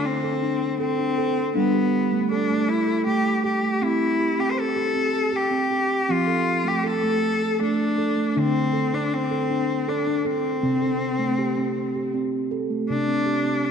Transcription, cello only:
0.05 0.80 C4 medium
0.80 1.52 C4 medium
1.57 2.28 B3 medium
2.31 2.70 D4 medium
2.69 3.06 E4 medium
3.07 3.42 G4 medium
3.45 3.85 G4 medium
3.83 4.41 E4 medium
4.40 4.52 G4 medium
4.51 4.61 C5 medium
4.59 5.37 A4 medium
5.36 6.13 G4 medium
6.12 6.69 F4 medium
6.68 6.89 G4 medium
6.87 7.62 A4 medium
7.62 8.31 D4 medium
8.31 8.40 D4 medium
8.38 8.96 C4 medium
8.94 9.15 D4 medium
9.13 9.90 C4 medium
9.89 10.28 D4 medium
10.26 12.15 C4 medium
12.90 13.66 D4 medium
13.64 13.70 C4 medium

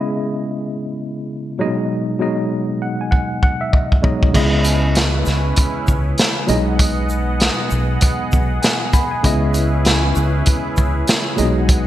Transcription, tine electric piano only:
0.00 1.61 C#3 medium
0.00 1.60 G#3 medium
0.00 1.60 B3 medium
0.00 1.61 E4 medium
0.00 1.61 D#5 loud
1.58 1.66 A#2 medium
1.58 2.11 F#3 medium
1.58 2.11 G#3 medium
1.58 2.11 D#4 medium
1.58 2.12 D#5 loud
1.65 2.13 B2 medium
2.19 3.15 B2 medium
2.19 3.16 F#3 medium
2.19 3.16 G#3 medium
2.19 3.16 D#4 medium
2.19 3.17 D#5 medium
2.82 2.99 F#5 medium
3.01 3.12 G#5 medium
3.11 3.40 F#5 medium
3.43 3.60 F#5 medium
3.61 3.72 E5 medium
3.73 4.01 D#5 medium
4.02 4.28 B2 medium
4.02 4.28 F#3 medium
4.02 4.29 G#3 medium
4.02 4.29 D#4 medium
4.02 4.32 C#5 medium
4.02 4.30 D#5 medium
4.33 5.29 C#3 medium
4.33 5.30 G#3 medium
4.33 5.30 B3 medium
4.33 5.30 E4 medium
4.33 5.31 D#5 loud
6.47 6.56 A#2 medium
6.47 7.47 F#3 medium
6.47 7.48 G#3 medium
6.47 7.48 D#4 medium
6.47 7.48 D#5 loud
6.53 7.50 B2 medium
8.62 8.92 G#5 medium
8.93 9.10 G#5 medium
8.93 9.11 B5 medium
9.11 9.41 G#5 medium
9.23 10.19 C#3 medium
9.23 10.20 G#3 medium
9.23 10.20 B3 medium
9.23 10.20 E4 medium
9.23 10.21 D#5 loud
11.36 11.45 A#2 medium
11.36 11.87 F#3 medium
11.36 11.87 G#3 medium
11.36 11.87 D#4 medium
11.36 11.87 D#5 loud
11.42 11.87 B2 medium

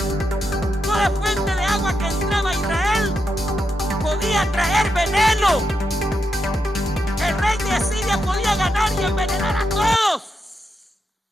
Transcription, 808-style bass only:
0.10 0.20 G1 medium
0.41 0.52 G1 loud
0.52 0.62 G1 medium
0.84 0.94 G1 loud
0.95 1.05 G1 medium
1.26 1.36 G1 loud
1.37 1.47 G1 medium
1.68 1.78 G1 loud
1.79 1.89 G1 medium
2.11 2.21 G1 loud
2.21 2.31 G1 medium
2.53 2.63 G1 loud
2.64 2.74 G1 medium
2.95 3.05 G1 loud
3.06 3.16 G1 medium
3.37 3.47 G1 loud
3.48 3.58 G1 medium
3.79 3.90 G1 loud
3.90 4.00 G1 medium
4.22 4.32 G1 loud
4.32 4.43 G1 medium
4.64 4.74 G1 medium
4.75 4.85 G1 medium
5.06 5.16 G1 loud
5.17 5.27 G1 medium
5.48 5.58 G1 loud
5.59 5.69 G1 medium
5.90 6.01 G1 loud
6.01 6.11 G1 medium
6.33 6.43 G1 loud
6.44 6.54 G1 medium
6.75 6.85 G1 loud
6.86 6.96 G1 medium
7.17 7.28 G1 loud
7.28 7.38 G1 medium
7.60 7.70 G1 loud
7.71 7.81 G1 medium
8.02 8.12 G1 loud
8.13 8.23 G1 medium
8.44 8.55 G1 loud
8.55 8.65 G1 medium
8.86 8.97 G1 loud
8.97 9.07 G1 medium
9.29 9.39 G1 loud
9.39 9.50 G1 medium
9.71 9.81 G1 medium
9.82 9.92 G1 medium

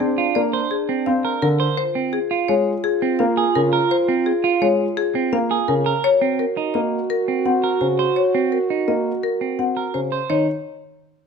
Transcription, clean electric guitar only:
0.18 0.41 F4 medium
0.53 0.76 C5 medium
0.89 1.12 C4 medium
1.25 1.48 A#4 medium
1.60 1.83 C5 medium
1.95 2.18 C4 medium
2.31 2.54 F4 medium
3.02 3.25 C4 medium
3.37 3.60 G#4 medium
3.73 3.96 A#4 medium
4.08 4.32 C4 medium
4.44 4.67 F4 medium
5.15 5.38 C4 medium
5.51 5.74 G#4 medium
5.86 6.09 A#4 medium
6.22 6.45 C4 medium
6.57 6.80 D#4 medium
7.28 7.51 C4 medium
7.64 7.87 A#4 medium
7.99 8.22 C5 medium
8.35 8.58 C4 medium
8.70 8.93 D#4 medium
9.41 9.64 C4 soft
9.77 10.00 A#4 medium
10.12 10.35 C5 medium
10.30 10.46 D#4 medium

